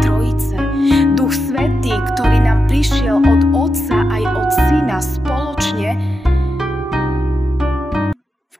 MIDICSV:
0, 0, Header, 1, 3, 480
1, 0, Start_track
1, 0, Tempo, 668747
1, 1609, Time_signature, 7, 3, 24, 8
1, 5834, End_track
2, 0, Start_track
2, 0, Title_t, "Harp"
2, 0, Program_c, 0, 46
2, 0, Note_on_c, 0, 60, 64
2, 0, Note_on_c, 0, 63, 67
2, 0, Note_on_c, 0, 65, 53
2, 0, Note_on_c, 0, 67, 55
2, 408, Note_off_c, 0, 60, 0
2, 415, Note_on_c, 0, 61, 58
2, 646, Note_off_c, 0, 63, 0
2, 649, Note_on_c, 0, 63, 62
2, 785, Note_off_c, 0, 65, 0
2, 1130, Note_on_c, 0, 65, 66
2, 1365, Note_on_c, 0, 66, 61
2, 1408, Note_off_c, 0, 65, 0
2, 1408, Note_off_c, 0, 67, 0
2, 1604, Note_off_c, 0, 63, 0
2, 1606, Note_on_c, 0, 63, 68
2, 2085, Note_off_c, 0, 61, 0
2, 2088, Note_on_c, 0, 61, 59
2, 2320, Note_off_c, 0, 63, 0
2, 2323, Note_on_c, 0, 63, 63
2, 2805, Note_on_c, 0, 65, 68
2, 2848, Note_off_c, 0, 66, 0
2, 3048, Note_on_c, 0, 66, 62
2, 3091, Note_off_c, 0, 65, 0
2, 3283, Note_off_c, 0, 63, 0
2, 3286, Note_on_c, 0, 63, 71
2, 3768, Note_on_c, 0, 62, 56
2, 3812, Note_off_c, 0, 61, 0
2, 3812, Note_off_c, 0, 63, 0
2, 4002, Note_on_c, 0, 63, 63
2, 4045, Note_off_c, 0, 62, 0
2, 4489, Note_on_c, 0, 65, 67
2, 4532, Note_off_c, 0, 66, 0
2, 4734, Note_on_c, 0, 67, 60
2, 4968, Note_off_c, 0, 63, 0
2, 4971, Note_on_c, 0, 63, 70
2, 5454, Note_on_c, 0, 62, 58
2, 5497, Note_off_c, 0, 63, 0
2, 5701, Note_on_c, 0, 63, 62
2, 5744, Note_off_c, 0, 62, 0
2, 5834, Note_off_c, 0, 63, 0
2, 5834, Note_off_c, 0, 65, 0
2, 5834, Note_off_c, 0, 67, 0
2, 5834, End_track
3, 0, Start_track
3, 0, Title_t, "Upright bass"
3, 0, Program_c, 1, 32
3, 0, Note_on_c, 1, 32, 72
3, 507, Note_off_c, 1, 32, 0
3, 653, Note_on_c, 1, 39, 80
3, 1034, Note_off_c, 1, 39, 0
3, 1132, Note_on_c, 1, 32, 73
3, 1513, Note_off_c, 1, 32, 0
3, 1608, Note_on_c, 1, 32, 76
3, 2183, Note_off_c, 1, 32, 0
3, 2329, Note_on_c, 1, 39, 85
3, 2712, Note_off_c, 1, 39, 0
3, 2805, Note_on_c, 1, 32, 73
3, 3189, Note_off_c, 1, 32, 0
3, 3285, Note_on_c, 1, 36, 82
3, 3861, Note_off_c, 1, 36, 0
3, 4001, Note_on_c, 1, 43, 77
3, 4387, Note_off_c, 1, 43, 0
3, 4485, Note_on_c, 1, 36, 68
3, 4869, Note_off_c, 1, 36, 0
3, 4965, Note_on_c, 1, 36, 74
3, 5541, Note_off_c, 1, 36, 0
3, 5683, Note_on_c, 1, 43, 75
3, 5834, Note_off_c, 1, 43, 0
3, 5834, End_track
0, 0, End_of_file